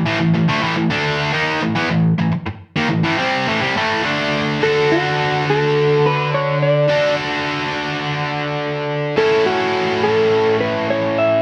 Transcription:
X:1
M:4/4
L:1/16
Q:1/4=105
K:Dlyd
V:1 name="Electric slide guitar"
z16 | z16 | A2 F4 A4 B2 c2 d2- | d2 z12 z2 |
A2 F4 A4 B2 c2 e2 |]
V:2 name="Distorted electric guitar" clef=bass
[A,,E,] [A,,E,] [A,,E,] [D,A,] [A,,E,] [A,,E,] [D,A,D]3 [^D,_B,^D]2 [A,,E,] [E,=B,] [A,,E,]2 [A,,E,] | z3 [^D,_B,] [A,,E,] [A,,E,] [=C,=G,=C]2 [A,,E,] [C,G,] [A,,E,A,]2 [=D,A,D]4 | [D,DFA]16 | [D,DFA]16 |
[A,,A,CEA]16 |]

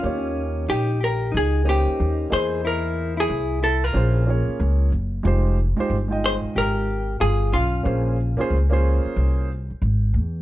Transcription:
X:1
M:4/4
L:1/16
Q:"Swing 16ths" 1/4=92
K:Bbdor
V:1 name="Hollow-body jazz guitar"
F4 G2 B2 A2 G4 c2 | B3 ^G3 =A B4- B z4 | z6 c2 B4 A2 F2- | F6 z8 z2 |]
V:2 name="Grand piano"
[B,DEGd]4- [B,DEGd] z4 z [B,DEGc]4 [B,=E^Gc^d]2- | [B,=E^Gc^d]4 z4 [B,_DFAc]2 [B,DFA_d]4 z2 | [A,EFGc]2 z [A,EFGc] z [A,EFeg]4- [A,EFeg] z6 | [B,DFAc]2 z [B,DFAc] z [B,DFAc]4- [B,DFAc] z6 |]
V:3 name="Clean electric guitar"
D4 E2 G2 E2 E4 ^G2 | =E3 E3 E F4- F z4 | z6 A2 G4 F2 D2- | D6 z8 z2 |]
V:4 name="Upright bass" clef=bass
E,,4 B,,,4 D,,3 z E,,2 =E,,2- | =E,,4 C,,4 B,,,3 z D,,2 _G,,,2 | F,,,3 z G,,,3 z A,,,4 G,,,2 _C,,2 | B,,,3 z D,,3 z C,,3 z A,,,2 =E,,2 |]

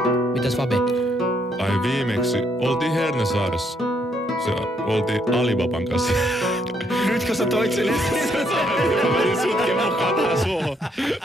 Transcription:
X:1
M:4/4
L:1/16
Q:1/4=92
K:Bm
V:1 name="Kora"
G/2 z3/2 g f2 B3 z g2 e f2 e2- | e z c B2 E3 z c2 A B2 A2- | A z4 B3 z g2 e f2 e2- | e g/2 f/2 e/2 f/2 e/2 d/2 c/2 d/2 c/2 B/2 A/2 G/2 F/2 G/2 A/2 G/2 A/2 B/2 c/2 B/2 c/2 d/2 e/2 E/2 F/2 G/2 A/2 G/2 A |]
V:2 name="Kora" clef=bass
B,,2 z2 B,2 z F,2 z B,2 z B,,2 z | E,2 z2 E2 z B,2 z E2 z E,2 z | B,,2 z2 B,2 z F,2 z B,2 z B,,2 z | E,2 z2 E2 z B,2 z E2 z E,2 z |]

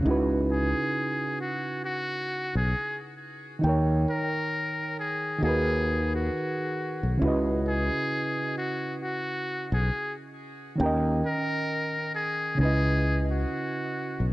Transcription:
X:1
M:4/4
L:1/16
Q:"Swing 16ths" 1/4=67
K:C#dor
V:1 name="Muted trumpet"
z2 G4 F2 F3 G2 z3 | z2 A4 G2 G3 F4- F | z2 G4 F2 F3 G2 z3 | z2 A4 G2 G3 F4- F |]
V:2 name="Reed electric piano"
[C,CDEFB]16 | [D,DAc=g]8 [D,DF^GAB]8 | [C,CEFBd]16 | [D,CAd=g]8 [C,CDEBd]8 |]
V:3 name="Fretless electric bass" clef=bass
C,,3 z8 B,,, z4 | D,,2 z6 D,,4 z3 B,,, | C,,3 z8 B,,, z4 | D,,2 z6 C,,4 z3 B,,, |]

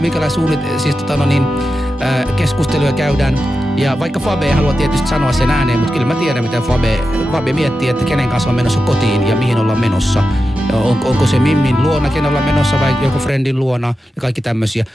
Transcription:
X:1
M:4/4
L:1/16
Q:"Swing 16ths" 1/4=108
K:Em
V:1 name="Steel-string acoustic guitar"
[G,B,DG]3 [G,,D,G,B,DG]3 [G,B,DG]2 [G,,D,G,B,DG]3 [G,B,DG]3 [G,B,DG]2 | [G,B,DG]3 [G,,D,G,B,DG]3 [G,B,DG]2 [G,,D,G,B,DG]3 [G,B,DG]3 [G,B,DG]2 | [E,,B,,E,G,B,E]3 [E,G,B,E]3 [E,G,B,E]3 [E,G,B,E]3 [E,G,B,E]2 [E,G,B,E]2 | [E,,B,,E,G,B,E]3 [E,G,B,E]3 [E,G,B,E]3 [E,G,B,E]3 [E,G,B,E]2 [G,B,DG]2 |
[G,,D,G,B,DG]3 [G,B,DG]3 [G,B,DG]3 [G,B,DG]3 [G,B,DG]2 [G,B,DG]2 | [G,,D,G,B,DG]3 [G,B,DG]3 [G,B,DG]3 [G,B,DG]3 [G,B,DG]2 [G,B,DG]2 |]
V:2 name="Trombone"
B,4 B,4 B,6 B,2- | B,8- B,2 z4 B,2- | B,2 D2 E2 E4 B,4 B,2 | G,4 A,2 B,4 B,4 B,2- |
B,2 D2 E4 E2 z4 C2 | D4 E2 D/2 C/2 D6- D B,2 |]
V:3 name="Upright bass" clef=bass
G,,,4- G,,, z G,,,2 G,,,2 B,,,4 z2 | G,,,4 G,,,2 B,,,4 G,,,4 F,,,2 | E,,,4- E,,, z E,,,2 A,,,2 G,,,4 z2 | E,,,4 G,,,2 E,,,4 F,,,4 G,,,2- |
G,,,4- G,,, z G,,,2 G,,,2 B,,,4 z2 | G,,,4 G,,,2 B,,,4 G,,,4 F,,,2 |]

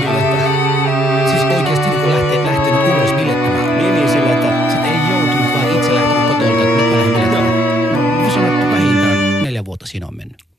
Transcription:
X:1
M:4/4
L:1/8
Q:1/4=76
K:Bm
V:1 name="Violin"
e f e2 d2 c2 | B3 g f2 d2 | c d c2 B2 z2 |]
V:2 name="Violin"
A2 G2 F B A G | F E3 D F B A | ^A2 F E D F d2 |]
V:3 name="Viola"
G2 G2 F2 E2 | D4 D2 D2 | E2 E2 D4 |]
V:4 name="Cello" clef=bass
C,4 D,2 C,2 | B,,8 | ^A,,4 B,,2 G,,2 |]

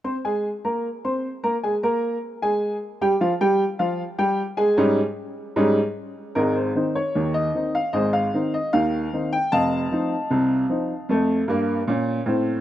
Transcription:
X:1
M:2/4
L:1/16
Q:1/4=76
K:Ab
V:1 name="Upright piano"
[Ccc'] [A,Aa]2 [B,Bb]2 [Ccc']2 [B,Bb] | [A,Aa] [B,Bb]3 [A,Aa]3 [G,Gg] | [F,Ff] [G,Gg]2 [F,Ff]2 [G,Gg]2 [A,Aa]- | [A,Aa] z6 z |
[EB] c2 d2 e2 f | [Ace] f2 e f3 g | [ef=a]8- | [ef=a]8 |]
V:2 name="Upright piano" clef=bass
z8 | z8 | z8 | [A,,G,DE]2 z2 [A,,G,DE]2 z2 |
[A,,,A,,]2 [E,CE]2 [E,,E,]2 [E,CE]2 | [A,,,A,,]2 [E,CE]2 [E,,E,]2 [E,CE]2 | [F,,,F,,]2 [F,CE]2 [C,,C,]2 [F,CE]2 | [F,,=A,]2 [G,,B,]2 [B,,D]2 [=A,,C]2 |]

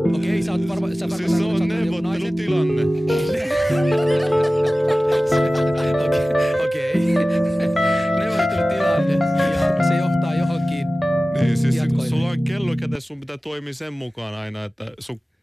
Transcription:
X:1
M:4/4
L:1/16
Q:"Swing 16ths" 1/4=74
K:Dm
V:1 name="Tine electric piano"
G z8 z3 _G _A2 B | c d2 A c A2 c A c e3 d c d | c3 d3 e3 f c d _d f d _e | f6 d2 z8 |]
V:2 name="Tine electric piano"
[F,A,E]6 [F,A,E]2 z4 [_E,_D]4 | z2 [D,CF]8 [D,CF]2 z4 | z2 [F,A,E]8- [F,A,E]2 [_E,_G,_D]2 z2 | [D,F,C]2 z6 [C,E,B,]6 z2 |]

